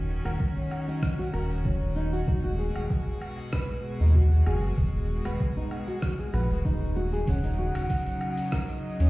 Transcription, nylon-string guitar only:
0.25 0.39 A#4 medium
0.57 0.71 C#4 medium
0.88 1.17 D#4 medium
1.19 1.32 F#4 medium
1.33 1.49 A#4 medium
1.65 1.95 C#4 medium
1.96 2.12 D#4 medium
2.13 2.26 F#4 medium
2.28 2.43 D#4 medium
2.44 2.57 F#4 medium
2.59 3.20 G#4 medium
3.53 3.68 B4 medium
4.00 4.14 D#4 medium
4.15 4.45 F#4 medium
4.47 4.62 G#4 medium
5.25 5.39 B4 medium
5.57 5.71 D#4 medium
5.88 6.17 F#4 medium
6.19 6.32 G#4 medium
6.34 6.49 B4 medium
6.65 6.95 D#4 medium
6.96 7.12 F#4 medium
7.13 7.26 G#4 medium
7.28 7.43 C#4 medium
7.44 7.57 D#4 medium
7.58 8.20 F#4 medium
8.52 8.68 A#4 medium
9.00 9.09 C#4 medium

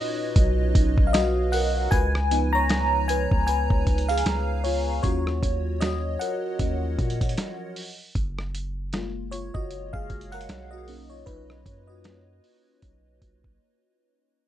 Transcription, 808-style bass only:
0.36 0.73 B1 loud
0.75 1.88 B1 loud
1.92 3.27 C#2 loud
3.32 3.69 C#2 loud
3.70 4.23 C#2 loud
4.26 5.01 C#2 loud
5.04 5.41 D#2 loud
5.43 6.17 D#2 loud
6.60 6.97 D#2 loud
6.99 7.36 A#2 loud
8.15 9.51 F#1 loud
9.55 9.92 F#1 loud
9.94 10.47 F#1 loud
10.49 11.24 B1 loud
11.27 11.64 B1 loud
11.66 12.41 F#2 loud
12.83 13.20 B1 loud
13.22 13.59 B1 loud

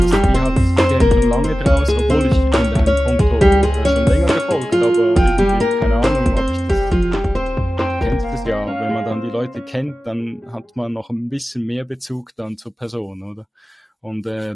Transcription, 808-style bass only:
0.00 0.22 F1 loud
0.24 0.55 D#1 loud
0.56 0.99 F2 loud
1.00 1.63 F1 loud
1.66 2.29 C#2 loud
2.32 2.55 C#2 loud
2.54 2.74 C2 medium
2.75 3.17 C#2 loud
3.19 3.40 C#2 loud
3.41 4.04 C#2 loud
4.07 4.28 C#2 loud
5.16 5.58 F1 loud
5.82 6.24 G#1 loud
6.26 6.49 F1 loud
6.48 6.68 F2 loud
6.70 6.91 F1 loud
6.92 7.23 F1 loud
7.24 7.56 D#1 loud
7.57 7.99 F2 loud
8.01 8.64 F1 loud

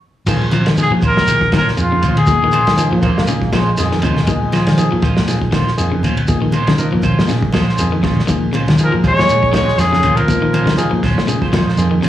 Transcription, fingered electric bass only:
0.26 0.61 A#2 loud
0.66 0.88 D#3 medium
0.90 1.00 A#2 medium
1.16 1.47 A#2 medium
1.52 1.65 A#2 medium
1.79 2.00 F2 medium
2.03 2.15 A#2 medium
2.18 muted fingered electric bass stroke soft
2.28 2.62 A#2 loud
2.67 2.89 D#3 medium
2.92 3.01 A#2 medium
3.18 3.49 A#2 medium
3.53 3.65 A#2 medium
3.79 4.00 F2 loud
4.05 4.16 A#2 medium
4.19 muted fingered electric bass stroke soft
4.28 4.62 A#2 loud
4.68 4.89 D#3 medium
4.93 5.02 A#2 medium
5.18 5.49 A#2 medium
5.53 5.65 A#2 medium
5.79 6.01 F2 medium
6.03 6.15 A#2 medium
6.19 muted fingered electric bass stroke soft
6.29 6.62 A#2 loud
6.68 6.89 D#3 medium
6.94 7.03 A#2 medium
7.19 7.50 A#2 medium
7.53 7.65 A#2 medium
7.81 8.02 F2 loud
8.04 8.16 A#2 medium
8.19 muted fingered electric bass stroke soft
8.30 8.63 A#2 loud
8.70 8.90 D#3 medium
8.94 9.03 A#2 medium
9.19 9.49 A#2 medium
9.54 9.66 A#2 medium
9.78 10.00 F2 medium
10.03 10.15 A#2 medium
10.17 muted fingered electric bass stroke soft
10.28 10.62 A#2 loud
10.66 10.88 D#3 medium
10.93 11.02 A#2 medium
11.16 11.48 A#2 medium
11.53 11.65 A#2 medium
11.77 11.99 F2 medium
12.03 12.08 A#2 loud

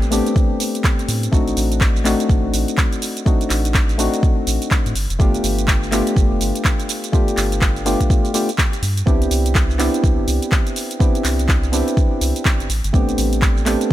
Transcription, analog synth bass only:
0.00 0.21 A1 medium
1.08 1.28 A2 loud
1.33 1.53 A1 medium
1.57 2.15 A1 loud
2.30 2.41 A1 medium
2.44 2.51 A1 loud
2.54 2.65 A1 loud
3.50 4.08 A1 loud
4.47 4.59 A1 medium
4.86 4.93 A2 loud
4.95 5.07 G1 medium
5.10 5.18 F1 loud
5.20 5.40 G1 medium
5.44 6.02 G1 loud
6.16 6.28 G1 medium
6.31 6.39 F1 loud
6.41 6.52 G1 loud
7.37 7.95 G1 medium
8.83 9.03 G2 loud
9.07 9.27 C2 medium
9.31 9.89 C2 loud
10.04 10.15 C2 medium
10.18 10.26 G1 loud
10.28 10.39 C2 medium
11.25 11.82 C2 loud
12.21 12.33 C2 medium
12.60 12.68 G1 medium
12.70 12.81 A1 medium
12.84 12.92 G1 loud
12.94 13.14 A1 medium
13.18 13.76 A1 loud

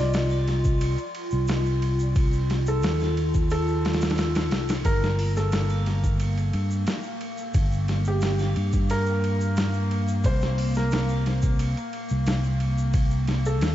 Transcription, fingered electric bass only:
0.00 0.95 C2 medium
1.33 2.84 C2 medium
2.84 4.52 D#2 medium
4.52 4.82 C2 medium
4.85 6.51 G1 medium
6.54 6.84 G2 medium
7.55 8.53 G1 loud
8.56 10.26 G2 medium
10.25 11.74 C2 medium
12.11 13.62 C2 medium
13.62 13.74 D#2 medium

